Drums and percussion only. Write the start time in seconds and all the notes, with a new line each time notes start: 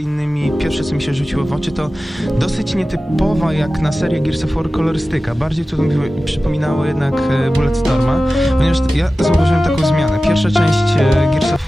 7.55 ride
7.85 snare, ride
8.00 hi-hat pedal
8.30 ride
8.45 ride
8.74 ride
8.89 cross-stick, hi-hat pedal, ride
9.19 ride
9.34 ride
9.78 hi-hat pedal, ride
10.08 ride
10.23 ride
10.67 cross-stick, hi-hat pedal, ride
10.98 ride
11.12 ride
11.42 snare, ride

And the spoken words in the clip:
innymi pierwsze, co mi się rzuciło w oczy, to dosyć nietypowa jak na serię Gears of War kolorystyka. Bardziej to mi przypominało jednak e, Bulletstorma, ponieważ ja zauważyłem taką zmianę. Pierwsza część e, Gears of